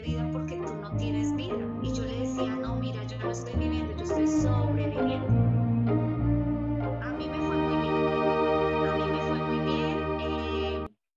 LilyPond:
<<
  \new Staff \with { instrumentName = "Violin section" } { \time 6/8 \key ees \major \tempo 4. = 67 r4 ees''8 r4 ees''8 | r4 ees''8 r4 d''8 | r4 ees''8 r4 f''8 | r4 f''8 r4 f''8 |
ees''2.~ | ees''2. | }
  \new Staff \with { instrumentName = "Violin section" } { \time 6/8 \key ees \major r4 bes'8 r4 c''8 | r4 c''8 r4 bes'8 | r4 bes'8 r4 c''8 | r4 ees''8 r4 c''8 |
bes'2.~ | bes'2. | }
  \new Staff \with { instrumentName = "Viola section" } { \time 6/8 \key ees \major r4 g'8 r4 aes'8 | r4 fis'8 r4 f'8 | r4 g'8 r4 aes'8 | r4 aes'8 r4 aes'8 |
g'2.~ | g'2. | }
  \new Staff \with { instrumentName = "Cello section" } { \time 6/8 \key ees \major ees'8. f'16 ees'8 d'8. c'16 bes8 | c'2~ c'8 r8 | ees'8. f'16 ees'8 d'4 c'8 | bes4 ees'8 d'4. |
ees'2.~ | ees'2. | }
  \new Staff \with { instrumentName = "Double bass section" } { \clef bass \time 6/8 \key ees \major ees,4. aes,,4. | a,,4. bes,,4. | ees,4. aes,,4. | bes,,4. bes,,4. |
ees,2.~ | ees,2. | }
>>